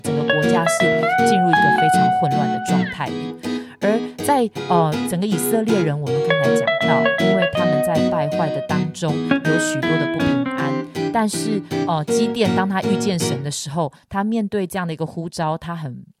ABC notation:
X:1
M:4/4
L:1/16
Q:"Swing" 1/4=160
K:E
V:1 name="Electric slide guitar"
z2 c4 e2 e2 f6 | g2 f12 z2 | z16 | z16 |
z2 c4 e2 e2 c2 e2 c2 | d12 z4 | z2 C2 D4 E4 C2 =C2- | =C2 z12 z2 |
z16 |]
V:2 name="Steel-string acoustic guitar"
[C,E,^A,CF]2 z2 [C,E,A,CF] z3 [C,E,A,CF]2 z2 [C,E,A,CF] z3 | [B,,F,A,DF]2 z2 [B,,F,A,DF] z3 [B,,F,A,DF]2 z2 [B,,F,A,DF] z3 | [E,B,DG]2 z2 [E,B,DG] z3 [E,B,DG]2 z2 [E,B,DG] z3 | [C,G,B,^EG]2 z2 [C,G,B,EG] z3 [C,G,B,EG]2 z2 [C,G,B,EG] z3 |
[C,E,^A,CF]2 z2 [C,E,A,CF] z3 [C,E,A,CF]2 z2 [C,E,A,CF] z3 | [B,,F,B,DF]2 z2 [B,,F,B,DF] z3 [B,,F,B,DF]2 z2 [B,,F,B,DF] z3 | [E,B,DG]2 z2 [E,B,DG] z3 [E,B,DG]2 z2 [E,B,DG] z3 | [=C,E,=D=G]2 z2 [C,E,DG] z3 [C,E,DG]2 z2 [C,E,DG] z3 |
[^A,,E,^A,CF^A]2 z2 [A,,E,A,CFA] z3 [A,,E,A,CFA]2 z2 [A,,E,A,CFA] z3 |]